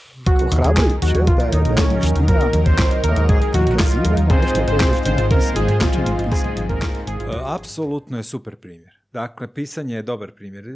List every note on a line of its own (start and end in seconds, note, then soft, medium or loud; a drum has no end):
0.26 4.26 D#3 medium
0.26 4.26 F#3 medium
0.26 8.29 D#4 medium
0.26 0.57 F#4 loud
0.26 4.26 A#4 medium
0.26 kick loud
0.26 closed hi-hat medium
0.39 closed hi-hat soft
0.52 0.63 D#2 medium
0.52 closed hi-hat loud
0.64 0.75 D#2 medium
0.64 0.95 G#4 loud
0.64 closed hi-hat soft
0.77 kick loud
0.77 snare loud
0.77 clap loud
0.77 closed hi-hat medium
0.90 closed hi-hat soft
1.02 1.13 D#2 medium
1.02 1.23 F#4 medium
1.02 closed hi-hat loud
1.15 1.26 D#2 medium
1.15 closed hi-hat soft
1.27 1.48 F4 medium
1.27 kick loud
1.27 closed hi-hat medium
1.40 closed hi-hat soft
1.52 1.63 D#2 loud
1.52 1.73 D#4 medium
1.52 closed hi-hat loud
1.65 1.76 A#1 medium
1.65 closed hi-hat soft
1.78 2.19 C#4 loud
1.78 kick loud
1.78 snare loud
1.78 clap loud
1.78 closed hi-hat medium
1.90 closed hi-hat soft
1.90 high tom medium
2.03 2.14 D#2 medium
2.03 closed hi-hat loud
2.16 2.27 D#2 medium
2.16 closed hi-hat soft
2.28 2.59 A#4 loud
2.28 kick loud
2.28 closed hi-hat medium
2.41 closed hi-hat soft
2.53 2.64 D#2 loud
2.53 closed hi-hat loud
2.53 high tom medium
2.66 2.77 D#2 medium
2.66 2.97 C5 loud
2.66 kick medium
2.66 closed hi-hat soft
2.79 kick loud
2.79 snare loud
2.79 clap loud
2.79 closed hi-hat medium
2.91 closed hi-hat soft
3.04 3.15 D#2 loud
3.04 3.24 A#4 medium
3.04 closed hi-hat medium
3.16 3.27 D#2 medium
3.16 closed hi-hat soft
3.29 3.49 G#4 medium
3.29 kick loud
3.29 closed hi-hat medium
3.42 closed hi-hat soft
3.54 3.65 D#2 medium
3.54 3.75 F#4 medium
3.54 closed hi-hat loud
3.54 high tom medium
3.67 3.78 A#1 medium
3.67 closed hi-hat soft
3.79 4.20 F4 loud
3.79 kick loud
3.79 snare loud
3.79 clap loud
3.79 closed hi-hat medium
3.92 closed hi-hat soft
4.05 4.16 D#2 loud
4.05 closed hi-hat loud
4.05 high tom medium
4.17 4.28 D#2 medium
4.17 closed hi-hat soft
4.30 5.78 G#2 loud
4.30 8.29 G#3 medium
4.30 5.78 C4 medium
4.30 4.40 C4 loud
4.30 5.78 D#4 medium
4.30 5.78 F4 medium
4.30 8.29 F4 medium
4.30 5.78 G#4 loud
4.30 4.60 C5 loud
4.30 8.29 C5 medium
4.30 kick loud
4.30 closed hi-hat medium
4.42 closed hi-hat soft
4.55 4.66 G#1 loud
4.55 4.65 F4 medium
4.55 closed hi-hat medium
4.68 4.79 G#1 medium
4.68 4.74 C4 medium
4.68 4.98 C5 loud
4.68 closed hi-hat soft
4.80 4.90 G#4 loud
4.80 kick loud
4.80 snare loud
4.80 clap loud
4.80 closed hi-hat medium
4.93 closed hi-hat soft
5.06 5.16 G#1 medium
5.06 5.16 C4 medium
5.06 5.26 C5 medium
5.06 closed hi-hat medium
5.18 5.29 G#1 medium
5.18 5.28 F4 medium
5.18 closed hi-hat soft
5.31 5.41 C4 loud
5.31 5.51 A#4 medium
5.31 kick loud
5.31 closed hi-hat medium
5.43 closed hi-hat soft
5.56 5.67 G#1 loud
5.56 5.66 F4 medium
5.56 5.76 G#4 medium
5.56 closed hi-hat medium
5.68 5.79 G#2 medium
5.68 5.75 C4 medium
5.68 closed hi-hat soft
5.81 6.29 G#2 medium
5.81 6.29 C4 medium
5.81 6.29 D#4 medium
5.81 6.29 F4 medium
5.81 6.22 F4 loud
5.81 6.29 G#4 loud
5.81 5.91 G#4 loud
5.81 kick loud
5.81 snare loud
5.81 clap loud
5.81 closed hi-hat medium
5.94 closed hi-hat soft
5.94 high tom medium
6.06 6.17 G#1 medium
6.06 6.16 C4 medium
6.06 closed hi-hat loud
6.19 6.30 G#1 medium
6.19 6.29 F4 medium
6.19 closed hi-hat soft
6.31 7.80 G#2 loud
6.31 6.42 C4 loud
6.31 7.80 C4 medium
6.31 7.80 D#4 medium
6.31 7.80 F4 medium
6.31 6.62 G#4 loud
6.31 7.80 G#4 loud
6.31 kick loud
6.31 closed hi-hat medium
6.44 closed hi-hat soft
6.57 6.68 G#1 loud
6.57 6.67 F4 medium
6.57 closed hi-hat medium
6.57 high tom medium
6.69 6.80 G#1 medium
6.69 6.75 C4 medium
6.69 7.00 A#4 loud
6.69 kick medium
6.69 closed hi-hat soft
6.82 6.92 G#4 loud
6.82 kick loud
6.82 snare loud
6.82 clap loud
6.82 closed hi-hat medium
6.95 closed hi-hat soft
7.07 7.18 G#1 medium
7.07 7.17 C4 medium
7.07 7.28 G#4 medium
7.07 closed hi-hat medium
7.20 7.31 G#1 medium
7.20 7.30 F4 medium
7.20 closed hi-hat soft
7.32 7.43 C4 loud
7.32 7.53 F#4 medium
7.32 kick loud
7.32 closed hi-hat medium
7.45 closed hi-hat soft
7.58 7.69 G#1 medium
7.58 7.68 F4 medium
7.58 7.78 G#4 medium
7.58 closed hi-hat medium
7.58 high tom medium
7.70 7.81 G#2 medium
7.70 7.76 C4 medium
7.70 closed hi-hat soft
7.83 8.30 G#2 loud
7.83 8.30 C4 medium
7.83 8.30 D#4 medium
7.83 8.30 F4 medium
7.83 8.30 G#4 loud
7.83 7.93 G#4 loud
7.83 8.24 C5 loud
7.83 kick loud
7.83 snare loud
7.83 clap loud
7.83 closed hi-hat medium
7.95 closed hi-hat soft
8.08 8.19 G#1 loud
8.08 8.18 C4 medium
8.08 closed hi-hat medium
8.08 high tom medium
8.21 8.32 G#1 medium
8.21 8.31 F4 medium
8.21 closed hi-hat soft